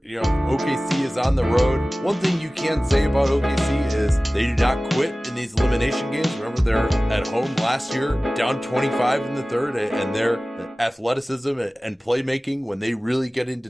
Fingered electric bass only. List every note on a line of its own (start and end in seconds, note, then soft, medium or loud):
0.24 0.51 D2 loud
1.25 1.52 E2 medium
1.57 1.84 D2 loud
2.77 2.88 B1 loud
2.91 4.72 C#2 loud
5.58 5.85 A1 loud
6.59 6.85 B1 medium
6.91 7.18 A1 loud
8.10 8.22 G#1 loud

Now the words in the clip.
You know, OKC is on the road. One thing you can say about OKC is they do not quit in these elimination games. Remember, they're at home last year, down 25 in the third, and their athleticism and playmaking when they really get into